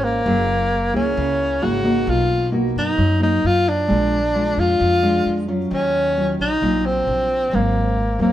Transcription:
0.00 0.22 G#1 medium
0.00 0.23 F3 soft
0.00 0.94 A#3 medium
0.00 0.21 C#4 medium
0.00 0.21 G#4 soft
0.00 0.21 C5 medium
0.26 0.89 F#1 medium
0.26 1.14 F#3 soft
0.26 0.70 A#3 soft
0.26 0.71 E4 soft
0.26 0.71 G#4 soft
0.93 1.14 C#2 medium
0.93 1.58 A#3 soft
0.93 1.65 C#4 medium
0.93 1.58 E4 soft
0.93 1.58 G#4 medium
1.17 1.59 C#2 medium
1.17 2.05 C#3 soft
1.62 2.04 G#1 medium
1.62 1.80 A#3 soft
1.62 1.81 E4 soft
1.62 2.11 F#4 medium
1.62 1.81 G#4 soft
1.84 2.26 A#3 medium
1.84 2.26 D#4 medium
1.84 2.26 F#4 medium
2.06 2.71 B1 medium
2.06 2.95 B2 soft
2.06 2.49 F4 medium
2.52 2.97 A#3 soft
2.52 2.97 D#4 soft
2.52 2.97 F#4 medium
2.76 2.96 F#2 medium
2.76 3.19 D#4 medium
2.97 3.40 F#2 medium
2.97 3.86 F#3 soft
3.20 3.84 A#3 soft
3.20 3.84 D#4 medium
3.20 3.48 D#4 medium
3.20 3.84 F#4 soft
3.44 3.86 F#2 medium
3.44 3.70 F4 medium
3.69 4.61 D4 medium
3.88 4.53 A#1 medium
3.88 4.76 A#2 soft
3.88 4.17 G#3 soft
3.88 4.17 D4 soft
3.88 4.17 F4 medium
4.34 4.98 G#3 soft
4.34 4.98 D4 soft
4.34 4.99 F4 soft
4.57 4.78 F2 medium
4.57 5.49 F4 medium
4.79 5.22 F2 medium
4.79 5.68 F3 soft
5.02 5.44 G#3 soft
5.02 5.44 D4 medium
5.02 5.44 F4 medium
5.26 5.67 F2 medium
5.48 6.12 F#3 medium
5.48 6.12 C#4 medium
5.48 6.12 F4 medium
5.71 6.34 D#2 medium
5.71 6.59 D#3 soft
5.71 6.36 C#4 medium
6.17 6.45 F#3 soft
6.17 6.45 C#4 soft
6.17 6.46 F4 soft
6.39 6.60 A#1 medium
6.39 6.87 D#4 medium
6.61 7.04 A#1 medium
6.61 7.50 A#2 soft
6.61 7.22 F#3 soft
6.61 7.22 F4 soft
6.86 7.56 C4 medium
7.08 7.49 A#1 medium
7.51 8.16 G#1 medium
7.51 8.32 G#2 soft
7.51 7.96 F#3 soft
7.51 7.97 A#3 soft
7.51 8.21 A#3 medium
7.51 7.97 C4 soft
8.19 8.32 D#2 medium
8.19 8.32 F#3 medium
8.19 8.32 A#3 medium
8.19 8.32 C4 medium

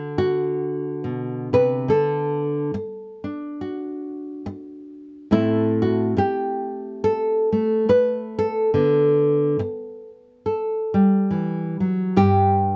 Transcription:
0.00 1.87 D3 medium
0.00 1.85 D4 medium
0.00 0.17 F#4 medium
0.18 1.89 F#4 medium
1.04 1.53 B2 medium
1.53 1.89 C3 medium
1.53 1.89 B4 medium
1.88 2.73 D3 medium
1.88 5.32 A4 medium
2.74 muted nylon-string guitar stroke medium
3.24 5.27 D4 medium
3.61 5.28 F#4 soft
4.46 muted nylon-string guitar stroke medium
5.31 6.16 A2 medium
5.31 7.51 A3 soft
5.31 8.70 C4 soft
5.31 6.67 E4 medium
5.82 6.18 F#4 medium
6.17 7.89 G4 medium
6.17 muted nylon-string guitar stroke medium
7.04 7.89 A4 medium
7.52 8.70 A3 medium
7.89 8.38 B4 medium
7.89 muted nylon-string guitar stroke medium
8.39 10.09 A4 medium
8.74 9.59 D3 medium
8.74 12.75 B3 soft
9.59 muted nylon-string guitar stroke medium
10.46 12.12 A4 soft
10.94 12.75 G3 medium
11.31 11.80 E3 medium
11.80 12.16 F#3 medium
12.16 12.75 G2 medium
12.16 12.75 G4 loud

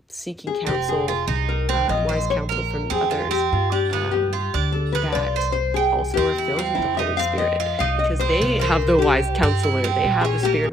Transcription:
0.47 0.68 G#4 medium
0.67 1.24 F1 medium
0.67 1.06 C4 medium
0.67 0.74 G4 medium
0.89 1.45 G#4 medium
1.08 1.27 F4 medium
1.28 1.85 C2 medium
1.28 1.67 D#4 medium
1.49 1.70 A#4 medium
1.69 1.89 C4 medium
1.69 1.89 C5 medium
1.88 2.85 A#1 medium
1.88 2.09 F4 medium
1.88 2.27 D#5 medium
2.09 2.49 C5 medium
2.30 2.36 C#5 medium
2.49 2.89 A#4 medium
2.90 3.48 F2 medium
2.90 3.10 C4 medium
2.90 3.29 G#4 medium
3.11 3.30 F4 medium
3.31 3.71 C4 medium
3.31 3.52 G4 medium
3.52 4.48 G2 medium
3.52 3.71 F4 medium
3.72 3.92 D4 medium
3.72 3.90 G4 medium
3.91 4.32 B3 medium
3.91 4.11 F4 medium
4.11 4.72 G4 medium
4.33 4.53 F4 medium
4.54 5.11 D2 medium
4.54 4.94 D4 medium
4.72 4.94 A4 medium
4.92 5.15 B3 medium
4.92 5.12 B4 medium
5.12 6.11 C2 medium
5.12 5.35 F4 medium
5.12 5.52 D5 medium
5.36 5.75 C5 medium
5.52 5.73 C5 medium
5.74 6.13 G#4 medium
5.74 6.16 G5 medium
6.14 6.74 E2 medium
6.14 6.37 C4 medium
6.14 6.57 G4 medium
6.38 6.58 E4 medium
6.56 6.98 C4 medium
6.56 6.78 F4 medium
6.75 7.74 F2 medium
6.75 6.97 E4 medium
6.97 7.18 D#4 medium
6.97 7.17 E5 medium
7.17 7.59 C4 medium
7.17 7.37 F5 loud
7.38 7.78 D#5 loud
7.60 7.79 F4 medium
7.79 8.37 C2 medium
7.79 8.20 D#4 medium
7.79 7.98 F5 medium
7.99 8.05 D#5 medium
8.20 8.40 C4 medium
8.20 8.62 C5 medium
8.40 9.36 C2 medium
8.40 8.61 F4 medium
8.59 8.98 A#4 medium
8.59 9.01 C5 medium
8.99 10.21 G4 medium
8.99 9.42 G4 medium
9.42 10.00 G2 medium
9.42 9.63 C4 medium
9.63 9.83 E4 medium
9.84 10.23 C4 medium
10.04 10.69 A#1 medium
10.21 10.44 C#4 medium
10.21 10.43 G#4 medium
10.43 10.69 A#3 medium
10.43 10.49 G4 medium
10.64 10.69 G#4 medium

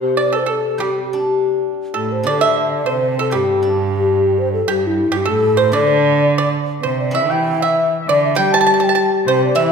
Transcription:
0.00 1.60 C3 medium
0.00 0.33 G3 soft
0.00 0.15 C5 medium
0.00 0.18 C5 medium
0.17 0.32 D5 medium
0.17 0.38 D5 medium
0.33 0.45 A4 medium
0.33 0.40 A4 medium
0.39 0.53 C5 medium
0.46 0.78 A4 medium
0.51 0.84 A4 medium
0.78 2.71 G3 soft
0.78 1.74 G4 medium
0.83 1.72 G4 medium
1.13 2.41 D4 soft
1.94 2.29 A2 medium
1.94 2.23 A4 medium
1.94 2.14 A4 medium
2.12 2.30 C5 medium
2.23 4.06 D3 soft
2.23 2.86 D3 medium
2.23 2.41 D5 medium
2.28 2.45 D5 medium
2.41 2.84 E5 medium
2.41 2.73 E5 medium
2.74 2.92 D5 medium
2.86 3.36 C3 medium
2.86 3.15 C5 medium
2.86 3.19 C5 medium
3.19 3.33 A4 medium
3.19 3.37 A4 medium
3.31 4.66 G2 medium
3.31 5.11 G3 medium
3.31 4.19 G4 medium
3.35 4.40 G4 medium
3.62 4.82 D4 soft
4.19 4.63 E4 medium
4.39 4.52 C5 medium
4.53 4.65 A4 medium
4.65 5.09 G2 medium
4.65 5.09 G4 medium
4.65 4.72 A4 medium
4.71 4.88 G4 medium
4.87 5.18 E4 medium
5.10 5.29 G2 medium
5.10 5.26 G4 medium
5.17 5.30 G4 medium
5.25 5.74 A2 medium
5.25 5.55 A4 medium
5.25 5.61 A4 medium
5.57 5.72 C5 medium
5.57 5.74 C5 medium
5.72 7.61 D3 medium
5.72 6.55 D3 loud
5.72 6.36 D5 medium
5.72 6.52 D5 medium
6.38 6.54 D5 medium
6.81 7.16 C3 medium
6.81 6.97 C5 medium
6.81 7.12 C5 medium
7.00 7.17 D5 medium
7.11 8.96 E3 soft
7.11 7.92 E3 medium
7.11 7.31 E5 medium
7.11 7.58 E5 medium
7.16 7.33 E5 medium
7.30 7.54 G5 medium
7.30 7.65 G5 medium
7.54 7.62 G5 medium
7.60 7.92 E5 medium
7.60 7.91 E5 medium
7.60 7.94 E5 medium
8.01 8.09 E5 medium
8.07 8.39 D3 medium
8.07 8.38 D5 medium
8.07 8.37 D5 medium
8.07 8.23 D5 medium
8.25 8.38 E5 medium
8.35 9.72 G3 medium
8.35 9.12 G3 medium
8.35 8.51 G5 medium
8.35 8.53 G5 loud
8.39 8.57 G5 medium
8.52 9.12 A5 medium
8.52 8.59 A5 medium
8.52 8.77 A5 medium
8.61 8.65 A5 medium
8.66 8.73 A5 medium
8.74 8.79 A5 soft
8.74 8.85 A5 medium
8.80 8.87 A5 medium
8.84 9.13 G5 medium
8.89 8.94 A5 medium
8.95 9.02 A5 medium
9.26 9.55 C3 medium
9.26 9.43 C5 medium
9.26 9.44 C5 medium
9.26 9.55 C5 medium
9.42 9.57 D5 medium
9.42 9.58 D5 medium
9.55 9.72 E3 medium
9.55 9.72 E5 medium
9.55 9.72 E5 loud
9.55 9.72 E5 medium

